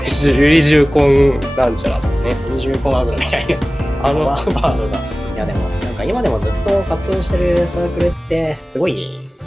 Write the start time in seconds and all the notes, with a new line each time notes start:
Already playing: F3 A3 C4 E4 F4 A4 C5
0.11 C#2 F#4 A4 D5, kick, snare, ride
0.28 D2 D3 F#3 A3 C4 D4 F#4 A4 C5, kick, ride
0.55 snare, ride
0.72 A1 A3 C4 D4 F#4 C5, ride
0.99 kick, snare, ride
1.15 F#1 A3 C4 D4 F#4 A4, kick, ride
1.42 D5, snare, ride
1.59 F1 A3 C4 D4 F#4 A4 C5, ride
1.86 F#1, kick, snare, ride
2.03 G1 G2 G3 A#3 D4 F4 G4 A#4 D5, kick, ride
2.30 snare, ride
2.47 A#1 A#3 D4 F4 G4 C5, ride
2.74 C2, kick, snare, ride
2.91 D2 A#3 D4 F4 G4 A#4 D5, kick, ride
3.18 snare, ride
3.35 A#1 A#3 D4 F4 G4 A4, ride
3.62 B1 G4 A#4 E5, kick, snare, ride
3.79 C2 C3 G3 A#3 C4 F4 G4 A4 C5, kick, ride
3.86 A#4
4.06 snare, ride
4.23 A#1 A#3 C4 F4 G4 A#4, ride
4.50 A1, kick, snare, ride
4.67 C2 C3 G3 A#3 C4 E4 G4 A4 C5, kick, ride
4.74 A#4
4.93 E5, snare, ride
5.10 D#1 A#3 C4 E4 G4 A#4 D5, snare, ride
5.25 high tom
5.37 E1, mid tom, ride
5.47 floor tom
5.53 F1 F3 A3 C4 E4 F4 G4 A4 C5, kick, ride
5.60 A4
5.82 snare, clap, ride
5.98 G1 A3 C4 E4 F4 C5, ride
6.25 A1, kick, snare, clap, ride
6.42 E1 A3 C4 E4 F4 A4 C5 E5, kick, ride
6.68 E5, snare, clap, ride
6.86 C2 A3 C4 E4 F4 A4 D5, ride
7.12 C#2, kick, snare, clap, ride
7.29 D2 D3 F3 A3 C4 D4 F4 A4 C5, kick, ride
7.56 snare, clap, ride
7.73 C2 A3 C4 D4 F4 C5, ride
8.00 E2, kick, snare, clap, ride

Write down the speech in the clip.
ゆり 重婚なんちゃらとかね売り重コンアグロみたいな。あのワーワードが。いやでも、なんか今でもずっと活動してるサークルってすごい